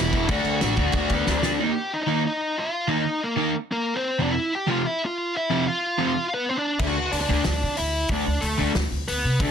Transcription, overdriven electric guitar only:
0.00 0.12 E2 medium
0.00 0.12 B2 medium
0.00 0.13 E3 loud
0.13 0.28 E2 medium
0.13 0.28 B2 medium
0.13 0.28 E3 loud
0.28 0.60 D3 medium
0.28 0.60 A3 medium
0.28 0.60 D4 loud
0.61 0.76 D3 medium
0.61 0.76 A3 loud
0.61 0.75 D4 loud
0.76 0.91 D3 medium
0.76 0.92 A3 medium
0.76 0.93 D4 loud
0.93 1.25 D3 medium
0.93 1.26 A3 loud
0.93 1.27 D4 loud
1.26 1.43 D3 medium
1.26 1.42 A3 medium
1.26 1.41 D4 medium
1.43 1.59 D3 medium
1.43 1.59 A3 medium
1.43 1.58 D4 medium
1.59 1.72 D#3 medium
1.59 1.73 A#3 loud
1.59 1.73 D#4 medium
2.07 2.20 D#3 medium
2.07 2.21 A#3 loud
2.07 2.21 D#4 loud
2.88 3.02 D#3 medium
2.88 3.02 A#3 medium
2.88 3.02 D#4 loud
3.36 3.50 D#3 medium
3.36 3.51 A#3 loud
3.36 3.51 D#4 loud
4.19 4.32 F2 medium
4.19 4.33 C3 medium
4.19 4.33 F3 loud
4.67 4.81 F2 medium
4.67 4.81 C3 loud
4.67 4.82 F3 loud
5.50 5.63 F2 medium
5.50 5.63 C3 medium
5.50 5.63 F3 loud
5.98 6.11 F2 medium
5.98 6.12 C3 loud
5.98 6.12 F3 loud
6.80 6.93 D3 medium
6.80 6.93 A3 medium
6.80 6.93 D4 loud
7.29 7.42 D3 loud
7.29 7.42 A3 loud
7.29 7.42 D4 loud
8.10 8.23 D3 medium
8.10 8.23 A3 medium
8.10 8.24 D4 medium
8.58 8.71 D3 medium
8.58 8.72 A3 loud
8.58 8.72 D4 loud
9.40 9.50 D3 medium
9.40 9.50 A3 loud
9.40 9.50 D4 loud

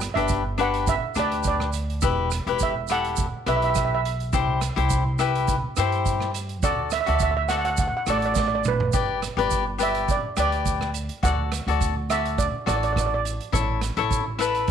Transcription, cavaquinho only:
0.15 0.42 D4 medium
0.15 0.42 G4 medium
0.15 0.42 B4 medium
0.58 0.93 D4 medium
0.58 0.94 G4 medium
0.58 0.94 B4 medium
1.15 1.68 D4 medium
1.15 1.68 G4 medium
1.15 1.69 B4 medium
2.02 2.29 E4 medium
2.02 2.29 G4 medium
2.02 2.29 B4 medium
2.47 2.73 E4 medium
2.47 2.73 G4 medium
2.47 2.74 B4 medium
2.89 3.24 E4 medium
2.89 3.25 G4 medium
2.89 3.25 A4 medium
3.46 3.99 E4 medium
3.46 3.99 G4 soft
3.46 3.99 B4 medium
4.33 4.59 E4 medium
4.33 4.60 G4 medium
4.33 4.60 C5 medium
4.76 5.03 E4 medium
4.76 5.03 G4 medium
4.76 5.03 C5 medium
5.19 5.54 E4 medium
5.19 5.55 G4 medium
5.19 5.55 B4 medium
5.77 6.29 E4 medium
5.77 6.30 G4 medium
5.77 6.30 C5 medium
6.64 6.90 F#4 medium
6.64 6.90 A4 medium
6.64 6.90 D5 medium
7.06 7.33 F#4 medium
7.06 7.33 A4 medium
7.06 7.34 D5 medium
7.49 7.85 F#4 medium
7.49 7.85 A4 medium
7.49 7.85 D5 medium
8.08 8.60 F#4 medium
8.08 8.60 A4 medium
8.08 8.61 D5 medium
8.93 9.20 G4 medium
8.93 9.20 B4 medium
8.93 9.20 D5 medium
9.37 9.63 G4 medium
9.37 9.64 B4 medium
9.37 9.64 D5 medium
9.78 10.14 G4 medium
9.78 10.14 B4 medium
9.78 10.15 D5 medium
10.37 10.89 G4 medium
10.37 10.89 B4 medium
10.37 10.90 D5 medium
11.23 11.49 F#4 medium
11.23 11.50 A4 medium
11.23 11.50 D5 medium
11.68 11.93 F#4 medium
11.68 11.94 A4 medium
11.68 11.94 D5 medium
12.11 12.45 F#4 medium
12.11 12.45 A4 soft
12.11 12.46 D5 medium
12.66 13.19 F#4 medium
12.66 13.19 A4 medium
12.66 13.20 D5 medium
13.52 13.79 E4 medium
13.52 13.80 A4 medium
13.52 13.80 C#5 medium
13.97 14.23 E4 medium
13.97 14.23 A4 medium
13.97 14.24 C#5 medium
14.39 14.70 E4 medium
14.39 14.70 A4 medium
14.39 14.70 B4 medium

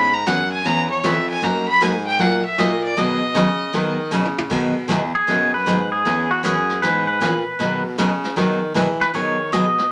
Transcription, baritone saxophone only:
0.00 0.25 G#2 medium
0.26 0.64 F#2 loud
0.65 1.02 E2 medium
1.03 1.41 F2 medium
1.42 1.80 F#2 medium
1.81 2.18 G#2 medium
2.20 2.43 A#2 medium
2.58 2.95 A#2 medium
2.97 3.34 B2 medium
3.36 3.73 C#3 loud
3.74 4.11 D#3 medium
4.13 4.50 C#3 medium
4.51 4.88 B2 medium
4.90 5.13 E2 medium
5.15 5.22 E2 soft
5.28 5.66 F#2 medium
5.67 6.04 G#2 medium
6.05 6.43 E2 medium
6.44 6.81 F#2 loud
6.82 7.20 G#2 medium
7.21 7.45 A#2 medium
7.46 7.53 A#2 soft
7.60 7.97 B2 medium
7.98 8.36 C#3 loud
8.37 8.74 D#3 medium
8.75 9.13 E3 loud
9.14 9.51 D#3 medium
9.52 9.90 B2 medium

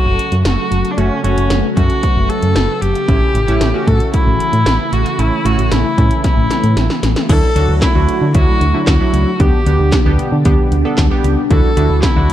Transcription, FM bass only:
0.06 0.18 F#1 loud
0.32 0.44 F#2 loud
0.45 0.57 F#1 loud
0.72 0.84 F#1 loud
0.98 1.10 F#1 loud
1.24 1.36 F#1 loud
1.37 1.49 F#1 loud
1.51 1.63 F#1 loud
1.77 1.89 F#2 loud
2.16 2.28 F#1 loud
2.43 2.55 F#2 medium
2.56 2.68 F#1 loud
2.82 2.94 F#1 medium
3.08 3.20 A1 loud
3.35 3.47 A1 loud
3.48 3.60 A1 medium
3.61 3.73 A1 medium
3.87 3.99 A2 loud
4.27 4.39 A1 loud
4.53 4.65 A2 loud
4.66 4.78 A1 loud
4.93 5.05 A1 medium
5.19 5.31 A1 loud
5.45 5.57 A1 loud
5.58 5.70 A1 medium
5.72 5.84 A1 loud
5.98 6.10 A2 loud
6.37 6.49 A1 loud
6.64 6.76 A2 loud
6.77 6.89 A1 loud
7.03 7.15 A1 medium
7.29 7.41 D2 loud
7.56 7.68 D2 loud
7.69 7.81 D2 medium
7.95 8.07 D2 loud
8.22 8.34 D3 medium
8.35 8.47 D2 loud
8.61 8.73 D2 loud
8.87 8.99 D2 loud
9.14 9.26 C#2 medium
9.40 9.52 D2 loud
9.66 9.78 D2 loud
9.80 9.92 D2 medium
10.06 10.18 D2 loud
10.32 10.44 D3 loud
10.45 10.57 D2 loud
10.72 10.84 D2 loud
10.98 11.10 D2 loud
11.24 11.36 C#2 medium
11.51 11.63 D2 loud
11.77 11.89 D2 loud
11.90 12.02 D2 loud
12.16 12.28 D2 loud

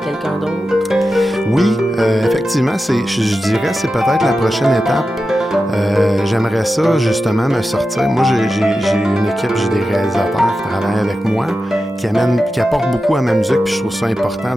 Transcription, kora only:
0.00 0.30 A#2 medium
0.00 0.30 F3 medium
0.00 0.13 F4 medium
0.00 1.43 G4 medium
0.00 0.52 A4 medium
0.00 0.46 A#4 medium
0.13 1.65 F4 medium
0.25 1.62 G2 medium
0.46 1.11 A#4 medium
0.69 1.87 C5 medium
0.90 1.62 G3 medium
1.12 2.01 A#4 medium
1.33 1.78 D5 medium
1.57 2.94 A#2 medium
1.79 2.90 D5 medium
2.01 3.28 A#4 medium
2.23 2.94 F3 medium
2.45 3.63 C5 medium
2.67 3.21 G5 medium
2.89 4.25 G2 medium
3.21 4.14 G5 medium
3.32 3.54 F5 medium
3.43 3.65 E5 medium
3.54 4.25 G3 medium
3.54 4.59 F5 medium
3.65 4.70 E5 medium
3.76 3.98 D5 medium
3.87 4.09 C5 medium
3.98 5.09 D5 medium
4.09 5.28 C5 medium
4.20 5.57 A#2 medium
4.20 4.48 A#4 medium
4.31 4.75 G4 medium
4.42 5.17 A4 medium
4.53 4.85 E4 medium
4.64 4.92 F4 medium
4.75 5.07 G4 medium
4.86 5.57 F3 medium
4.86 5.46 E4 medium
4.96 5.40 F4 medium
5.07 5.29 G4 medium
5.17 5.79 A4 medium
5.29 6.70 G4 medium
5.40 6.91 F4 medium
5.51 6.89 G2 medium
5.73 6.39 A#4 medium
5.96 7.14 C5 medium
6.18 6.89 G3 medium
6.40 7.27 A#4 medium
6.84 8.22 A#2 medium
7.06 8.17 D5 medium
7.28 8.55 A#4 medium
7.50 8.22 F3 medium
7.72 8.91 C5 medium
7.95 8.88 G5 medium
8.17 9.54 G2 medium
8.28 8.67 F5 medium
8.39 8.61 E5 medium
8.50 8.94 D5 medium
8.61 8.83 E5 medium
8.72 9.72 F5 medium
8.83 9.54 G3 medium
8.83 9.11 E5 medium
8.94 10.05 D5 medium
9.05 10.48 F4 medium
9.16 9.59 G4 medium
9.27 9.49 A4 medium
9.38 9.77 A#4 medium
9.49 10.87 A#2 medium
9.49 9.70 A4 medium
9.60 10.03 G4 medium
9.71 9.93 A4 medium
9.81 10.32 A#4 medium
9.93 10.26 A4 medium
10.04 10.14 G4 medium
10.15 10.87 F3 medium
10.15 10.37 G4 medium
10.26 11.10 A4 medium
10.38 10.59 G4 medium
10.49 10.70 F4 medium
10.59 12.00 G4 medium
10.70 11.77 F4 medium
10.81 11.47 G2 medium
11.04 12.31 A#4 medium
11.26 12.37 D5 medium
11.48 12.21 G2 medium
11.71 12.74 E5 medium
12.15 13.55 F3 medium
12.60 12.82 C5 medium
12.82 14.34 F4 medium
12.82 14.01 C5 medium
13.27 13.71 A#4 medium
13.49 14.15 G2 medium
13.72 14.54 A#4 medium
13.94 14.54 D5 medium
14.16 14.54 G2 medium
14.39 14.54 E5 medium

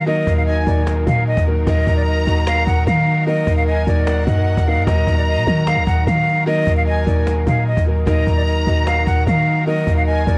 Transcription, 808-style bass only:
0.00 0.25 D#3 loud
0.27 0.65 D#2 loud
0.67 1.05 D#2 loud
1.07 1.36 A#2 loud
1.37 1.66 D#2 loud
1.67 1.86 D#2 loud
1.87 2.25 D#2 loud
2.27 2.65 D#2 loud
2.67 2.86 D#2 loud
2.87 3.45 D#3 loud
3.47 3.85 D#2 loud
3.87 4.25 D#2 loud
4.27 4.56 F#2 loud
4.57 4.78 D#2 loud
4.77 4.86 F#2 loud
4.87 5.06 D#2 loud
5.07 5.38 D#2 loud
5.37 5.46 A#2 loud
5.47 5.78 D#3 loud
5.77 5.86 D2 loud
5.87 6.06 D#2 loud
6.07 6.65 D#3 loud
6.67 7.05 D#2 loud
7.07 7.45 D#2 loud
7.47 7.76 A#2 loud
7.77 8.06 D#2 loud
8.07 8.26 D#2 loud
8.27 8.65 D#2 loud
8.67 9.05 D#2 loud
9.07 9.26 D#2 loud
9.27 9.85 D#3 loud
9.87 10.25 D#2 loud
10.27 10.38 D#2 loud

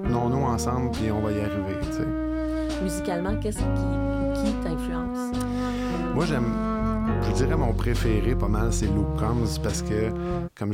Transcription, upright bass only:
0.05 1.78 D#2 medium
1.82 2.95 A#1 medium
2.99 3.26 D2 soft
3.28 3.55 G1 medium
3.58 5.01 G#1 medium
5.05 muted upright bass stroke soft
5.32 6.75 G1 medium
6.79 7.05 F1 medium
7.07 8.77 F#1 medium
8.82 10.25 C#2 medium
10.30 10.49 C2 medium

